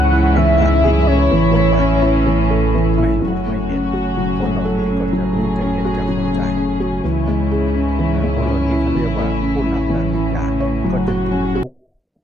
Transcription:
Already playing: C#2 G#2 C#3 E3 G#3 C#4 E4 F#5
0.12 E4
0.36 E3 E5
0.60 G#3
0.84 G#4
1.07 C#4 C#5
1.31 A1 A2 E3 C#4
1.55 A3
1.79 C#4
2.02 E4
2.26 E3
2.50 A4
2.74 E3
2.98 E4
3.22 F#1 A2 C#3 F#3 C#4 F#4
3.46 A3
3.69 C#4
3.93 F#4
4.17 F#3
4.41 A3
4.65 A4
4.90 C#4
5.13 F#3 G#4
5.37 A3
5.61 C#4
5.85 F#4
6.09 F#3
6.32 A3
6.56 C#4
6.80 F#4
7.04 C#2 G#2 E3 E4
7.28 G#3
7.51 G#4
7.75 C#4
7.99 E3
8.23 G#3
8.47 C#4
8.71 E4
8.94 A1 A2 E3
9.18 A3
9.42 C#4
9.66 E4
9.89 E3
10.13 E4
10.37 C#4
10.60 C#5
10.84 F#1 F#3 F#4
11.08 F#4
11.31 C#4
11.55 F#4

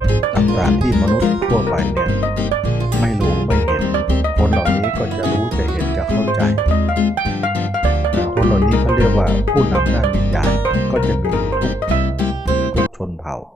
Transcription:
Already playing: C5
0.04 G#1
0.08 F3 C4 D#4 G#4
0.23 D5
0.33 A#1 F3 G#3 D4 F4 A#4
0.48 F4 A#4
0.53 D4 F4
0.61 C2 F3 G#3 D4 F4
0.65 A#4
0.81 G#4
0.91 D2 F3 G#3 D4 F4 A#4
1.08 C5
1.19 F2 F3 G#3 D4 F4 A#4
1.37 muted upright bass stroke
1.42 G4
1.48 C2 C3 G3 A#3 D#4 G4
1.67 A#4
1.78 C3 G3 A#3 D#4 G4
1.97 C5
2.06 G1 C3 G3 A#3 D#4 G4
2.23 D#5
2.36 C3 G3 A#3 D#4 G4
2.52 D5
2.63 A#1 D3 F3 A#3 D4 G#4
2.80 F4
2.92 D3 F3 A#3 D4 G4 G#4
3.20 C2 D3 F3 A#3 D4 F4 G#4
3.50 D2 D3 F3 A#3 D4 G#4 A#4
3.68 C5
3.79 D#2 D#3 G3 C4 G4 A#4
3.94 D5
4.08 D2 D#3 G3 C4 G4 A#4
4.24 D#5
4.36 D#2 D#3 G3 C4 G4 A#4
4.53 G5
4.65 F2 D#3 G3 C4 G4 A#4 F5
4.84 E5
4.93 F#2 C#3 E3 A#3 C#4 F#4
5.11 E4
5.23 C#3 E3 A#3 C#4 F#4 G#4
5.51 C#2 C#3 E3 A#3 C#4 F#4 A#4
5.68 F#4
5.79 C#3 E3 A#3 C#4 E4 F#4
6.09 G#2 G#3 C4 F4 G#4
6.28 C5
6.39 G#3 C4 F4 G#4
6.58 D5
6.66 D#2 G#3 C4 F4 G#4
6.71 D#5
6.89 F5
6.96 G#3 C4 F4 G#4
7.17 G5
7.25 G2 D3 F3 B3 D4 G4
7.43 F5
7.55 D3 F3 B3 D4 G4
7.74 F5
7.83 D2 D3 F3 B3 D4 G4 D5
8.04 D5
8.13 D3 F3 B3 D4 G4
8.17 F4
8.37 C2 G4
8.42 C3 G3 A#3 D#4 G4
8.62 G#4
8.71 C3 G3 A#3 D#4 G4 A#4
8.89 C5
8.98 G1 C3 G3 A#3 D#4 G4 A#4
9.27 C3 G3 A#3 D#4 G4
9.48 G#4
9.56 C2 C3 G3 A#3 D#4 G4
9.75 C5
9.86 C3 G3 A#3 D#4 G4
10.04 D5
10.13 G1 C3 G3 A#3 D#4 G4
10.33 F4
10.43 C3 G3 A#3 D#4 G4 A#4 D5
10.65 C5
10.71 C2 C3 G3 A#3 D#4
10.75 G4
10.96 A#4
11.03 C3 G3 A#3 D#4 G4
11.25 G#4
11.29 G1 C3 G3 A#3 D#4 G4
11.33 A#4
11.52 C5
11.61 C3 G3 A#3 D#4 G4
11.82 D#5
11.88 C2 C3 G3 A#3 E4 G4 E5
12.18 C3 G3 A#3 E4 G4
12.45 D2 C3 G3 A#3 E4 G4 C5
12.74 E2 C3 G3 A#3 E4 G4 C5

